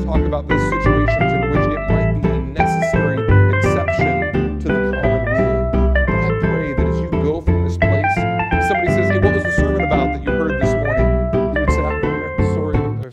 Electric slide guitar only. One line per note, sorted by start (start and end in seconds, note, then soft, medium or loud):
0.51 0.72 B4 medium
0.72 0.84 C5 medium
0.86 1.07 D5 medium
1.08 1.19 E5 loud
1.21 1.42 F5 loud
1.43 1.54 A4 medium
1.56 1.77 D5 medium
1.77 2.09 E5 medium
2.60 2.81 G5 loud
2.82 2.94 E5 loud
2.96 3.17 C5 medium
3.17 3.29 A4 medium
3.31 3.52 B4 medium
3.53 3.64 C5 medium
3.66 3.87 D5 medium
3.88 3.99 E5 medium
4.01 4.22 F5 loud
4.22 4.29 D5 loud
4.70 4.90 B4 loud
4.93 5.04 C5 medium
5.04 5.24 E5 loud
5.27 5.95 E5 loud
5.95 6.07 D5 medium
6.08 6.29 C5 loud
6.30 6.42 A4 medium
6.43 7.09 C5 medium
7.82 8.03 E5 loud
8.04 8.16 G5 loud
8.17 8.40 F5 loud
8.39 8.51 A5 loud
8.51 8.75 G5 loud
8.75 8.86 F5 medium
8.87 9.10 E5 loud
9.10 9.21 D5 medium
9.22 9.44 D5 medium
9.45 9.81 D5 medium
9.80 10.12 F5 loud
10.27 10.49 B4 medium
10.50 10.63 C5 medium
10.61 10.84 E5 medium
10.85 11.51 E5 medium
11.56 11.67 D5 medium
11.68 11.91 C5 medium
11.90 12.03 A4 medium
12.03 12.69 C5 medium